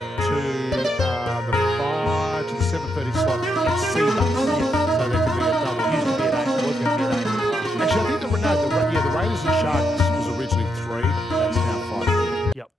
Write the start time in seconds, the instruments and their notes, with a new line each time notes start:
Already playing: tanpura A#2 F3 A#3, sitar A#4
0.18 sitar G#4, tabla na, tabla ge
0.28 tanpura A#3
0.44 sitar A#4
0.72 sitar D5, tabla ke
0.76 tanpura A#3, sitar C5
0.84 sitar D5
0.99 sitar C5, tabla tin, tabla ge
1.25 tanpura A#2, sitar A#4, tabla ke
1.53 tanpura F3, sitar G#4 A#4, tabla na, tabla ge
1.66 sitar A#4
1.80 sitar A#4
1.93 sitar A#4
2.02 tanpura A#3, sitar A#4
2.06 tabla tin, tabla ge
2.20 sitar A#4
2.33 sitar A#4, tabla na
2.47 tanpura A#3, sitar A#4
2.60 sitar A#4, tabla na, tabla ge
2.74 sitar A#4
2.87 sitar A#4, tabla ge
2.98 tanpura A#2, sitar A#4
3.14 sitar D#4, tabla tin, tabla ge
3.28 sitar F4
3.42 tanpura F3, sitar G4
3.56 sitar D#4
3.67 sitar F4, tabla na, tabla ge
3.82 sitar G4
3.93 tanpura A#3, sitar G#4
4.07 sitar G#3
4.20 sitar A#3, tabla tin, tabla ge
4.34 sitar C4
4.42 tanpura A#3
4.47 sitar D4, tabla na
4.59 sitar C4, tabla ke
4.73 sitar D4, tabla na, tabla ge
4.87 tanpura A#2, sitar D#4
4.99 sitar F4, tabla te
5.13 sitar D#4, tabla ge
5.26 sitar F4, tabla tin, tabla ge
5.36 tanpura F3, sitar D#4
5.52 sitar D4, tabla na
5.65 sitar F4
5.79 sitar D#4, tabla na
5.85 tanpura A#3
5.92 sitar D4
6.01 sitar C4 D4
6.18 sitar D#4
6.32 tanpura A#3, sitar D4, tabla tin
6.45 sitar C4
6.58 sitar A#3
6.71 sitar A#4
6.78 tanpura A#2
6.85 sitar D4, tabla na
6.98 sitar C4
7.12 sitar A#3, tabla ke
7.25 tanpura F3, sitar G#3
7.38 sitar G#4, tabla tin
7.52 sitar G4
7.62 sitar F4 G4
7.74 tanpura A#3
7.79 sitar D#4
7.91 sitar F4, tabla na, tabla ge
8.04 sitar G#4
8.17 sitar A#4, tabla te
8.21 tanpura A#3
8.30 sitar A#4, tabla ge
8.43 sitar D4, tabla tin, tabla ge
8.57 sitar A#4
8.68 tanpura A#2, sitar D#4, tabla na
8.82 sitar A#4, tabla ke
8.94 sitar F4, tabla na, tabla ge
9.08 sitar A#4
9.15 tanpura F3
9.22 sitar A#4, tabla ge
9.34 sitar A#4
9.45 sitar D#4, tabla na, tabla ge
9.61 tanpura A#3, sitar A#4
9.73 sitar D4, tabla ge
9.98 sitar D4, tabla na, tabla ge
10.08 tanpura A#3
10.13 sitar A#4
10.26 sitar A#4
10.39 sitar A#4
10.52 tanpura A#2, sitar A#4, tabla tin, tabla ge
10.65 sitar A#4
10.77 sitar A#4
10.90 sitar A#4
11.03 tanpura F3, sitar A#4, tabla na, tabla ge
11.17 sitar A#4
11.29 sitar D#4, tabla ge
11.42 sitar A#4
11.50 tanpura A#3
11.55 sitar F4, tabla tin, tabla ge
11.69 sitar A#4
11.81 sitar A#4
11.95 tanpura A#3
12.01 sitar A#4
12.07 sitar G#4, tabla na, tabla ge
12.19 sitar A#4
12.32 sitar A#4, tabla te
12.42 tanpura A#2
12.46 tabla ge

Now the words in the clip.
to uh, the five to the seven thirty slot at Cbus. Yes. so there can be a double. Used to be there. at it was going to be at AAMI Park. Actually, I think the no, the yeah, the Raiders and Sharks was originally three. That's now five thirty. Yep.